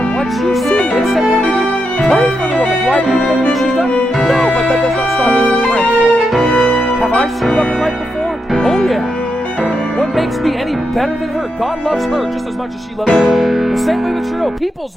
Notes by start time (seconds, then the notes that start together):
Already playing: E2 G3 G4
0.25 A3 A4
0.38 B3 B4
0.64 D4 D5
0.77 F#4 F#5
0.90 G3 B3 E4 E5
1.04 G4 G5
1.18 A4 A5
1.44 G4 G5
1.85 F#4 F#5
1.97 C2 E4 E5
2.11 G4 G5
2.38 F#4 F#5
2.51 E4 E5
2.65 F#4 F#5
2.92 E4 E5
3.05 G3 C4 E4 C5
3.45 D4 D5
3.58 C4 C5
3.86 B3 B4
4.14 C2 E4 E5
4.95 G4 G5
5.23 A#3 C4 G4
5.63 C5 C6
5.77 A#4 A#5
6.19 A4 A5
6.32 B1 B3 D#4 B4 B5
7.13 G4 G5
7.40 B1 A3 D#4 F#4 B4 F#5
8.49 E2 G3 E4 G4 B4
8.91 A3 A4
9.03 B3 B4
9.44 F#4 F#5
9.57 A1 A3 E4 C5 E5
9.72 D4 D5
10.00 C4 C5
10.14 B1 A3 B3 D#4 B4
10.44 C4 C5
10.59 D#4 D#5
10.73 E2 D#4 D#5
11.32 E4 E5
11.91 G3 B3 B4
13.07 E2 E3 G#3 B3 E4 B4 E5